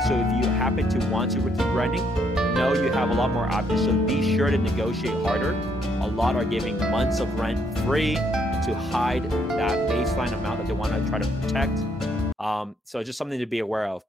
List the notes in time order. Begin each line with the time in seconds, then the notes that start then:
Already playing: F#5
0.04 B1 B2 A3 D#4 F4, kick, closed hi-hat
0.24 closed hi-hat
0.42 A3 D#4 F4, cross-stick, closed hi-hat
0.61 F#2, kick, closed hi-hat
0.80 F#2 F#3, kick, closed hi-hat
0.99 F#2 A3 D#4 F4, cross-stick, closed hi-hat
1.19 closed hi-hat
1.39 kick, closed hi-hat
1.58 A#1 A#3 D4 A#4 C5, kick, cross-stick, closed hi-hat
1.78 closed hi-hat
1.97 cross-stick, closed hi-hat
2.15 F2 D4 A4 C5, kick, closed hi-hat
2.35 F2 F3 D5, kick, closed hi-hat
2.53 F2 D4 A4 C5, closed hi-hat
2.74 cross-stick, closed hi-hat
2.92 G#3 D4 E4 A#4, closed hi-hat
3.11 A#1 A#2, kick, closed hi-hat
3.32 closed hi-hat
3.51 cross-stick, closed hi-hat
3.69 F2 A3 C4 D#4 A4, kick, closed hi-hat
3.88 B1 B2, kick, closed hi-hat
4.07 F#2 A3 C4 D#4, cross-stick, closed hi-hat
4.28 closed hi-hat
4.47 G3 D4 F#4, kick, closed hi-hat
4.67 E2 E3, kick, cross-stick, closed hi-hat
4.86 closed hi-hat
5.05 E2 A4, cross-stick, closed hi-hat
5.24 G3 D4 F#4 D5, kick, closed hi-hat
5.43 B1 B2, kick, closed hi-hat
5.62 closed hi-hat
5.82 G3 D4 F#4, cross-stick, closed hi-hat
6.01 E2, kick, closed hi-hat
6.21 E2 E3 G#3 D4 F4, kick, closed hi-hat
6.40 closed hi-hat
6.58 E2, cross-stick, closed hi-hat
6.63 B4
6.79 G#3 D4 F4 E5, kick, closed hi-hat
6.98 B1 B2, kick, closed hi-hat
7.18 cross-stick, closed hi-hat
7.36 G#3 D4 F4, closed hi-hat
7.54 E2, closed hi-hat
7.75 A1 A2 G3 C4 E4, kick, cross-stick, closed hi-hat
7.95 closed hi-hat
8.14 A1 E5, cross-stick, closed hi-hat
8.33 G3 C4 E4 G5, kick, closed hi-hat
8.53 E2 E3, kick, closed hi-hat
8.72 closed hi-hat
8.91 G3 C4 E4, cross-stick, closed hi-hat
9.10 A1, kick, closed hi-hat
9.30 D2 D3 C4 F4 A4, kick, closed hi-hat
9.49 F5, closed hi-hat
9.66 D2, cross-stick, closed hi-hat
9.72 E5
9.88 F3 B3 E4 D5, kick, closed hi-hat
10.07 G1 G2, kick, closed hi-hat
10.24 G1, cross-stick, closed hi-hat
10.44 A1 F3 B3 E4, closed hi-hat
10.64 B1, closed hi-hat
10.83 C2 C3 E3 A3 D4, kick, cross-stick, closed hi-hat
11.03 closed hi-hat
11.22 C2, cross-stick, closed hi-hat
11.42 E3 A3 D4, kick, closed hi-hat
11.61 G2, kick, closed hi-hat
11.81 closed hi-hat
12.00 E3 A3 D4, cross-stick, closed hi-hat
12.19 C2, kick, closed hi-hat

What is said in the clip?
So if you happen to want to keep renting, know you have a lot more options. So be sure to negotiate harder. A lot are giving months of rent free to hide that baseline amount that they want to try to protect. Um, so just something to be aware of.